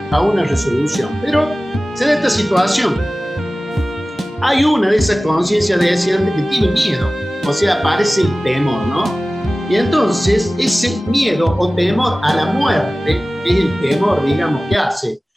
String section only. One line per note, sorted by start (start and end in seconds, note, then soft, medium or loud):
0.00 1.71 D3 medium
0.00 1.71 G3 medium
0.00 4.94 A#3 medium
0.00 4.95 A#4 medium
0.00 1.70 G5 medium
1.74 4.95 D3 medium
1.74 4.95 F3 medium
1.74 4.95 F4 medium
5.00 8.20 D#3 medium
5.00 8.20 G3 medium
5.00 11.44 C4 medium
5.00 11.44 C5 medium
5.00 14.68 G5 medium
8.23 11.44 F3 medium
8.23 11.44 G#3 medium
11.45 14.75 D3 medium
11.45 14.67 G3 medium
11.45 14.75 A#3 medium
11.45 14.75 A#4 medium
14.71 14.75 F3 medium
14.71 14.75 F4 medium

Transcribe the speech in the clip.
a una resolución, pero se da esta situación. Hay una de esas conciencias deseantes que tiene miedo, o sea, aparece el temor, ¿no? Y entonces ese miedo o temor a la muerte, es el temor, digamos, que hace